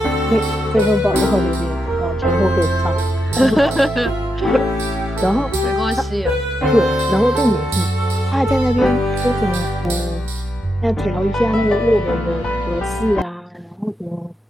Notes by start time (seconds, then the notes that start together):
Already playing: C4 F#4 A4
0.04 D2 D3 C4 D4 F#4 A4
0.42 tambourine
0.77 B4, tambourine
1.12 C2 C3 C4 E4 G4 A4, tambourine
1.17 A#3 E4 G4
1.22 A#4
1.53 tambourine
1.86 E1 A#4
1.90 A#4
2.22 F1 F3 C4 C5 E5
2.27 E4 G#4 A4 C5
2.33 A4
2.62 tambourine
2.96 A4, tambourine
3.00 A4
3.31 A1 A4, tambourine
3.36 C4 A4 E5
3.71 tambourine
4.05 G#1 F4
4.41 A1 A2 C4 E4 G4
4.45 C#4 E4 G4 A4
4.80 tambourine
5.16 A4, tambourine
5.52 C#2 G4, tambourine
5.91 tambourine
6.25 C#2 B4
6.61 D2 D3 C4 D4 F#4 A4 C5
6.99 tambourine
7.35 C4 F#4 A4, tambourine
7.72 F#2, tambourine
8.10 tambourine
8.44 F#1 A4
8.78 G1 G2 B3 D4 G4 F#5
8.83 B3 D4 G4
9.17 tambourine
9.54 tambourine
9.90 B1, tambourine
10.28 tambourine
10.63 F#1
10.97 G1 G3 B3 D4 G4
11.34 B4
11.53 E5
11.71 D5
12.07 B1 A3 B3 D4 F4
12.44 A#1 B4
12.79 B1 G4
13.16 C2 G3 C4 D#4 G4 C5